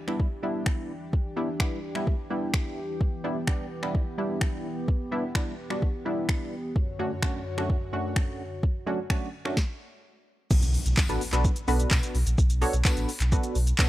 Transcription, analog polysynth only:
0.07 G3 B3 D4 E4
0.43 G3 B3 D4 E4
1.36 G3 B3 D4 E4
1.60 G3 B3 D4 E4
1.95 G3 B3 D4 E4
2.30 G3 B3 D4 E4
3.24 G3 B3 D4 E4
3.47 G3 B3 D4 G4
3.83 G3 B3 D4 E4
4.18 G3 B3 D4 E4
5.11 G3 B3 D4 E4
5.35 G3 B3 D4 E4
5.70 G3 B3 D4 F#4
6.05 G3 B3 D4 E4
6.99 F#2 A3 C#4 D4 F#4
7.22 F#2 A3 C#4 D4 F#4
7.58 F#2 A3 C#4 D4 F#4
7.93 F#2 A3 C#4 D4 F#4
8.86 F#2 A3 C#4 D4 F#4
9.10 F#2 A3 C#4 D4 F#4
9.45 F#2 A3 C#4 D4 F#4
11.09 B3 D4 F#4 A4 B4
11.33 B3 D4 F#4 A4 B4
11.68 B3 D4 F#4 A4 B4
12.61 B3 D4 F#4 A4 C#5
12.85 B3 D4 F#4 A4 B4
13.32 B3 D4 F#4 A4 B4
13.79 B3 D4 F#4 A4 C#5

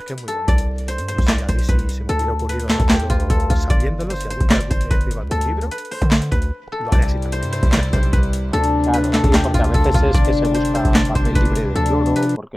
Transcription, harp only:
6.90 C3 G3 E4 G4
7.92 C3 G3 E4 G4
8.51 C3 A3 D4 F4
10.12 C3 G3 D4 G4
11.74 C3 F3 D4 A4

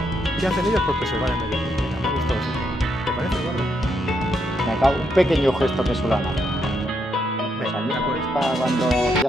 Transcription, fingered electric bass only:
0.12 G#1
0.51 A1
0.77 E1
1.15 B1
1.52 E2
1.79 B1
2.16 D#2
2.54 A1
2.81 B1
3.19 F#2
3.57 B2
3.83 F#2
4.21 A1
4.59 B1
4.85 F#1
5.23 C#2
5.61 F#2
5.86 C#2
6.25 E1
6.63 F#1
8.91 F#1
9.04 F#1

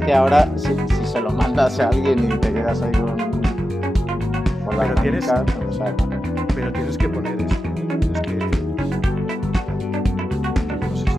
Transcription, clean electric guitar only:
0.02 D#4
0.14 muted clean electric guitar stroke
0.27 E4
0.40 muted clean electric guitar stroke
0.65 C#4
0.78 B3
0.90 G4
1.04 muted clean electric guitar stroke
1.16 E4
1.41 F#4
1.55 muted clean electric guitar stroke
1.80 D4
2.05 E4
2.17 muted clean electric guitar stroke
2.31 F#4
2.43 muted clean electric guitar stroke
2.56 D4
2.68 B3
2.94 F#4
3.07 muted clean electric guitar stroke
3.19 F4
3.44 F#4
3.58 muted clean electric guitar stroke
3.83 C#4
4.09 F4
4.21 muted clean electric guitar stroke
4.34 F#4
4.46 muted clean electric guitar stroke
4.72 C4
4.85 B3
4.97 C4
5.10 muted clean electric guitar stroke
5.22 C4
5.48 B3
5.61 muted clean electric guitar stroke
5.86 G3
6.12 G3
6.24 muted clean electric guitar stroke
6.37 C4
6.49 muted clean electric guitar stroke
6.62 B3
6.75 C4
7.00 E4
7.13 muted clean electric guitar stroke
7.25 D#4
7.51 E4
7.64 muted clean electric guitar stroke
7.90 C#4
8.15 D#4
8.27 muted clean electric guitar stroke
8.41 E4
8.53 muted clean electric guitar stroke
8.78 C#4
8.92 B3
9.04 G4
9.17 muted clean electric guitar stroke
9.29 E4
9.55 F#4
9.68 muted clean electric guitar stroke
9.94 D4
10.19 E4
10.31 muted clean electric guitar stroke
10.44 F#4
10.56 muted clean electric guitar stroke
10.70 D4
10.82 B3
11.07 F#4

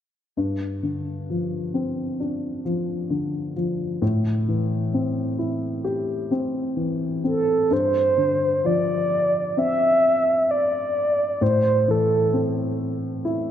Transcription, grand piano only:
0.37 G2
0.83 D3
1.30 F3
1.74 C4
2.20 D4
2.65 F3
3.10 D3
3.56 F3
4.02 A2
4.48 E3
4.94 C4
5.39 E4
5.84 G4
6.31 C4
6.77 E3
7.24 C4
7.71 G2
8.18 D3
8.65 F3
9.57 C4
11.41 A2
11.88 E3
12.33 C4
13.25 E4

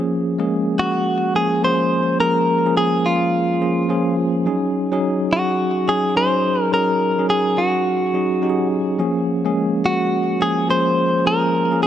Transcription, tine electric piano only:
Already playing: F3 A#3 C#4 G#4
0.39 G#3 A#3 C#4 G#4
1.34 F3 A#3 C#4 G#4
1.63 F3 A#3 C#4 G#4
2.19 F3 A#3 C#4 G#4
2.65 F3 A#3 C#4 G#4
3.61 F3 A#3 C#4 G#4
3.89 F3 A#3 C#4 G#4
4.46 F#3 C#4 D#4 G#4
4.92 F#3 C#4 D#4 G#4
5.87 F#3 C#4 D#4 G#4
6.15 F#3 C#4 D#4 G#4
6.72 F#3 C#4 D#4 G#4
7.18 F#3 C#4 D#4 G#4
8.14 F#3 C#4 D#4 G#4
8.42 F#3 C#4 D#4 G4
8.50 G#4
8.98 F3 A#3 C#4 G#4
9.45 G#3 A#3 C#4 G#4
10.40 F3 A#3 C#4 G#4
10.68 F3 A#3 C#4 G#4
11.25 F3 A#3 C#4 G#4
11.71 F3 A#3 C#4 G#4

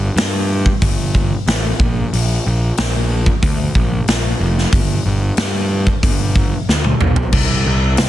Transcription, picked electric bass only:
0.16 G2
0.82 G1
1.47 A1
1.79 A#1
2.13 A#1
2.47 A#1
2.79 A#1
3.43 D2
3.75 A#1
4.08 A#1
4.40 F1
4.73 G1
5.06 G1
5.38 G2
6.03 G1
6.69 D2
7.01 B1
7.32 C2
7.66 C2
7.99 C2

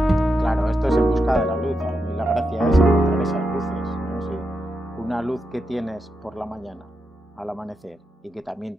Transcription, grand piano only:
Already playing: F#3 A#3 C#4 F4 G#4
0.89 A#3 D#4 F#4 A#4
1.35 C#5
1.80 D#5
2.26 F5
2.60 D#2
2.65 D#3
2.71 F#3
2.76 C#4
2.80 F4
2.86 G#4

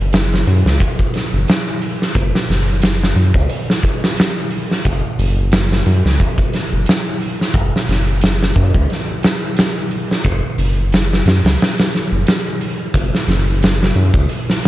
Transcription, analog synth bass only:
Already playing: F#1
0.47 F#2
0.66 C#2
1.33 F#1
2.15 F#1
2.49 F#1
3.16 F#2
3.34 C#2
4.85 F#1
5.18 F#1
5.86 F#2
6.05 C#2
6.72 F#1
7.54 F#1
7.88 F#1
8.56 F#2
8.74 C#2
10.25 F#1
10.58 F#1
11.25 F#2
11.44 C#2
12.11 F#1
12.94 F#1
13.28 F#1
13.96 F#2
14.14 C#2

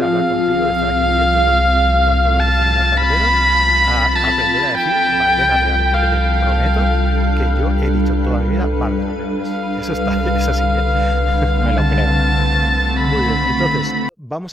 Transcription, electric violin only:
0.02 F5
2.40 A5
2.97 B5
4.16 A5
4.76 G5
5.94 F5
9.43 F5
11.77 A5
12.97 B5

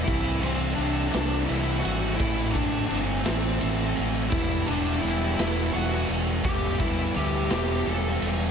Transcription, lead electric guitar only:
0.04 E4
0.40 C4
0.75 D4
1.09 D4
1.44 E4
1.80 F#4
2.15 E4
2.51 D4
2.87 D4
3.24 C4
4.30 E4
4.66 D4
5.00 E4
5.36 E4
5.73 F#4
6.45 G4
6.80 E4
7.16 G4
7.54 G4
7.89 A4

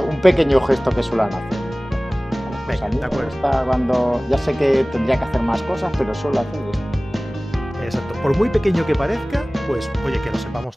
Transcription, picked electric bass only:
0.11 C#2
0.31 C#2
0.51 D#2
0.71 C#2
0.92 A#1
1.32 A#1
1.52 A#1
1.72 A#1
1.92 A#1
2.12 A#1
2.32 C2
2.53 C#2
2.72 D#2
2.92 D#2
3.13 D#2
3.33 D#2
3.53 D#2
3.73 F2
3.94 D#2
4.14 C#2
4.34 D#2
4.54 D#2
4.74 D#2
4.94 D#2
5.14 D#2
5.34 C#2
5.54 D#2
5.74 D#2
5.94 G#1
6.14 G#1
6.34 G#1
6.54 G#1
6.74 G#1
6.94 G1
7.14 G#1
7.34 G#1
7.54 F1
7.75 F1
7.95 F1
8.14 F1
8.34 F1
8.54 G1
8.75 F1
8.94 C#2
9.34 C#2
9.55 C#2
9.75 C#2
9.95 C#2
10.15 C#2
10.34 C#2
10.54 C#2

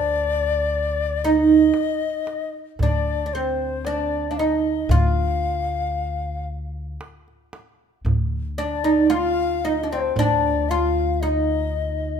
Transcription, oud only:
Already playing: D4
1.24 D#4
2.83 D4
3.26 D4
3.35 C4
3.87 D4
4.31 D4
4.39 D#4
4.91 F4
8.58 D4
8.84 D#4
9.10 F4
9.65 D#4
9.83 D4
9.93 C4
10.19 D4
10.71 F4
11.23 D#4

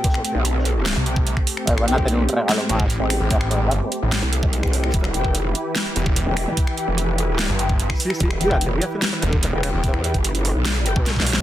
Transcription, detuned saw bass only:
0.96 C2
2.69 A1
3.20 A1
3.62 G#1
4.02 A1
5.96 E1
7.49 G1
9.22 E1
9.74 E1
10.96 B1

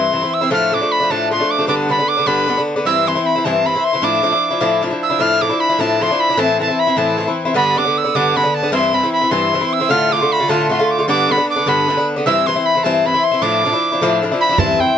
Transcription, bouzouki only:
Already playing: G2 E3 C4 E4
0.12 G2 E3 C4 E4
0.22 E3 C4 E4
0.41 E3 C4 E4
0.50 A2 F3 A3 D4
0.72 A2 F3 A3 D4
0.81 F3 A3 D4
1.00 F3 A3 D4
1.10 A2 F3 A3 D4
1.31 A2 F3 A3 D4
1.40 F3 A3 D4
1.59 F3 A3 D4
1.67 G2 D3 B3 D4
1.89 G2 D3 B3 D4
1.99 D3 B3 D4
2.17 D3 B3 D4
2.26 G2 D3 B3 D4
2.48 G2 D3 B3 D4
2.58 D3 B3 D4
2.76 D3 B3 D4
2.85 G2 E3 C4 E4
3.06 G2 E3 C4 E4
3.15 E3 C4 E4
3.36 E3 C4 E4
3.45 G2 E3 C4 E4
3.66 G2 E3 C4 E4
3.75 E3 C4 E4
3.93 E3 C4 E4
4.02 A2 F3 D4 E4
4.22 A2 F3 D4 E4
4.32 F3 D4 E4
4.51 F3 D4 E4
4.60 A2 F3 D4 E4
4.82 A2 F3 D4 E4
4.90 F3 D4 E4
5.10 F3 D4 E4
5.19 A2 F3 D4 E4
5.41 A2 F3 D4 E4
5.49 F3 D4 E4
5.69 F3 D4 E4
5.79 A2 F3 D4 E4
6.00 A2 F3 D4 E4
6.11 F3 D4 E4
6.29 F3 D4 E4
6.37 A2 E3 C4 E4
6.59 A2 E3 C4 E4
6.68 E3 C4 E4
6.87 E3 C4 E4
6.97 A2 E3 C4 E4
7.18 A2 E3 C4 E4
7.27 E3 C4 E4
7.45 E3 C4 E4
7.54 G2 D3 B3 D4
7.76 G2 D3 B3 D4
7.85 D3 B3 D4
8.04 D3 B3 D4
8.15 G2 D3 B3 D4
8.35 G2 D3 B3 D4
8.43 D3 B3 D4
8.63 D3 B3 D4
8.72 G2 E3 C4 E4
8.93 G2 E3 C4 E4
9.03 E3 C4 E4
9.21 E3 C4 E4
9.31 G2 E3 C4 E4
9.53 G2 E3 C4 E4
9.61 E3 C4 E4
9.80 E3 C4 E4
9.89 A2 D3 A3 F4
10.11 A2 D3 A3 F4
10.21 D3 A3 F4
10.39 D3 A3 F4
10.48 A2 D3 A3 F4
10.69 A2 D3 A3 F4
10.79 D3 A3 F4
10.99 D3 A3 F4
11.08 G2 D3 B3 D4
11.29 G2 D3 B3 D4
11.37 D3 B3 D4
11.56 D3 B3 D4
11.66 G2 D3 B3 D4
11.88 G2 D3 B3 D4
11.97 D3 B3 D4
12.16 D3 B3 D4
12.26 G2 E3 C4 E4
12.47 G2 E3 C4 E4
12.56 E3 C4 E4
12.75 E3 C4 E4
12.84 G2 E3 C4 E4
13.05 G2 E3 C4 E4
13.14 E3 C4 E4
13.32 E3 C4 E4
13.42 A2 F3 D4 E4
13.65 A2 F3 D4 E4
13.73 F3 D4 E4
13.92 F3 D4 E4
14.01 A2 F3 D4 E4
14.22 A2 F3 D4 E4
14.32 F3 D4 E4
14.49 F3 D4 E4
14.58 G2 E3 C4 E4
14.80 E3 C4 E4

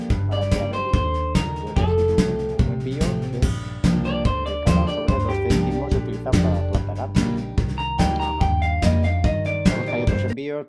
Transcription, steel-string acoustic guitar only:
0.11 G2
0.52 G3 A#3 D#4 G4
0.73 D#4 G4
0.94 D3
1.36 D#3
1.78 F3
2.18 F3 A3 C4 G4
2.60 C3
3.00 F3 A3 C4 G4
3.22 C4 G4
3.43 G2
3.83 F3 A#3 D4 G4
4.26 D3
4.66 F3 A#3 D4 G4
4.88 D4 G4
5.08 G2
5.50 F3 A#3 D4 G4
5.70 D4 G4
5.91 D3
6.32 F3 A#3 D4 G4
6.52 D4 G4
6.73 G2
7.15 G3 A#3 D#4 G4
7.36 D#4 G4
7.58 D#3
7.98 G3 A#3 D#4 G4
8.20 D#4 G4
8.41 G2
8.82 G3 A#3 D#4 G4
9.03 D#4 G4
9.24 D#3
9.65 G3 D#4 G4
10.07 G2

